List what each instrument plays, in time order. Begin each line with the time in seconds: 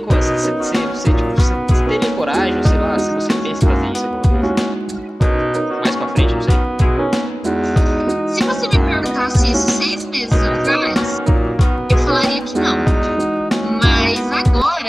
0.09 bass clarinet B2, saxophone section E3 G#3 G#4, upright piano B3 C#4 D#4 A#4, tenor saxophone D#4, kick, closed hi-hat
0.43 upright piano B3 C#4 D#4 A#4, shaker
0.60 saxophone section D#3 C#4 F#4
0.74 saxophone section D#3 C#4 F#4, tenor saxophone C#4, snare, closed hi-hat
1.04 saxophone section A#2 F#3 D#4, bass clarinet A#2, upright piano F#3 C#4 D#4 A#4, tenor saxophone A#3, kick, shaker
1.38 saxophone section D#3 C#4 F#4, tenor saxophone B3, kick, closed hi-hat
1.56 bass clarinet B2
1.68 bass clarinet B2, saxophone section G#3 E4 G#4, kick, closed hi-hat, shaker
1.86 upright piano B3 C#4 D#4 A#4, tenor saxophone C#4
2.02 snare, closed hi-hat
2.33 bass clarinet E2, upright piano G#3 D#4 E4 F#4, shaker
2.65 upright piano G#3 D#4 E4 F#4, tenor saxophone D#4, kick, closed hi-hat
2.96 upright piano E3 G#3 D#4 F#4, shaker
3.29 tenor saxophone C#4, snare, closed hi-hat
3.61 bass clarinet F#2, upright piano G#3 D#4 E4 F#4, tenor saxophone A#3, kick, closed hi-hat, shaker
3.94 tenor saxophone B3, closed hi-hat
4.11 bass clarinet D#2
4.24 bass clarinet D#2, kick, closed hi-hat, shaker
4.42 upright piano G#3 D#4 E4 F#4, tenor saxophone C#4
4.57 snare, closed hi-hat
4.89 shaker
5.20 bass clarinet B2, saxophone section E3 G#3 G#4, upright piano B3 C#4 D#4 A#4, tenor saxophone D#4, kick, closed hi-hat
5.54 upright piano B3 C#4 D#4 A#4, shaker
5.70 saxophone section D#3 C#4 F#4
5.85 saxophone section D#3 C#4 F#4, tenor saxophone C#4, snare, closed hi-hat
6.15 saxophone section A#2 F#3 D#4, bass clarinet A#2, upright piano F#3 C#4 D#4 A#4, tenor saxophone A#3, kick, shaker
6.48 saxophone section D#3 C#4 F#4, tenor saxophone B3, kick, closed hi-hat
6.66 bass clarinet B2
6.79 bass clarinet B2, saxophone section G#3 E4 G#4, kick, closed hi-hat, shaker
6.97 upright piano B3 C#4 D#4 A#4, tenor saxophone C#4
7.13 snare, closed hi-hat
7.44 bass clarinet E2, upright piano G#3 D#4 E4 F#4, shaker
7.76 upright piano G#3 D#4 E4 F#4, tenor saxophone D#4, kick, closed hi-hat
8.07 upright piano E3 G#3 D#4 F#4, shaker
8.40 tenor saxophone C#4, snare, closed hi-hat
8.71 bass clarinet F#2, upright piano G#3 D#4 E4 F#4, tenor saxophone A#3, kick, shaker
9.03 tenor saxophone B3, closed hi-hat
9.22 bass clarinet D#2
9.35 bass clarinet D#2, kick, closed hi-hat, shaker
9.53 upright piano G#3 D#4 E4 F#4, tenor saxophone C#4
9.68 snare, closed hi-hat
10.00 shaker
10.31 bass clarinet B2, saxophone section E3 G#3 G#4, upright piano B3 C#4 D#4 A#4, tenor saxophone D#4, kick, closed hi-hat
10.64 upright piano B3 C#4 D#4 A#4, shaker
10.81 saxophone section D#3 C#4 F#4
10.95 saxophone section D#3 C#4 F#4, tenor saxophone C#4, snare, closed hi-hat
11.26 saxophone section A#2 F#3 D#4, bass clarinet A#2, upright piano F#3 C#4 D#4 A#4, tenor saxophone A#3, kick, shaker
11.59 saxophone section D#3 C#4 F#4, tenor saxophone B3, kick, closed hi-hat
11.77 bass clarinet B2
11.90 bass clarinet B2, saxophone section G#3 E4 G#4, kick, closed hi-hat, shaker
12.08 upright piano B3 C#4 D#4 A#4, tenor saxophone C#4
12.23 snare, closed hi-hat
12.55 bass clarinet E2, upright piano G#3 D#4 E4 F#4, shaker
12.86 upright piano G#3 D#4 E4 F#4, tenor saxophone D#4, kick, closed hi-hat
13.18 upright piano E3 G#3 D#4 F#4, shaker
13.51 tenor saxophone C#4, snare, closed hi-hat
13.82 bass clarinet F#2, upright piano G#3 D#4 E4 F#4, tenor saxophone A#3, kick, closed hi-hat, shaker
14.15 tenor saxophone B3, closed hi-hat
14.32 bass clarinet D#2
14.45 bass clarinet D#2, kick, closed hi-hat, shaker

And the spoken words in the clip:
você, você, você, tipo, você, você teria coragem, sei lá, se você pensa em fazer isso alguma vez? Mais pra frente, não sei. Se você me perguntasse isso seis meses atrás, eu falaria que não. Mas agora,